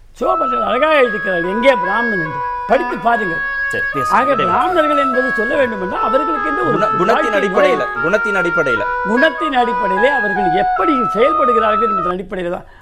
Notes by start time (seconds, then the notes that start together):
0.22 E5
0.63 D#5
1.04 C#5
1.43 B4
1.84 C#5
2.26 B4
2.69 B3
2.91 B4
3.12 C#5
3.93 D#5
4.33 E5
4.54 F#5
4.73 E5
5.13 C#5
5.54 B4
5.95 A4
6.35 G#4
6.75 A4
7.16 G#4
7.54 F#4
7.77 G#4
7.96 A#4
8.77 B4
9.17 C#5
9.38 D#5
9.56 B4
9.96 G#5
10.36 F#5
10.77 E5
11.18 D#5
11.58 E5
11.98 D#5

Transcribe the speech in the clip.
சோபர்கள் அழகாக எழுதிக்கிறார்கள் எங்கே பிராமணன்? என்று. படித்து பாருங்கள். ஆக பிராமணர்கள் என்பது சொல்ல வேண்டும் என்றால் அவர்களுக்கு என்று ஒரு குண- குணத்தின் அடிப்படையில குணத்தின் அடிப்படையில. குணத்தின் அடிப்படையிலே அவர்கள் எப்படி செயல்படுகிறார்கள் என்பதன் அடிப்படையில் தான்.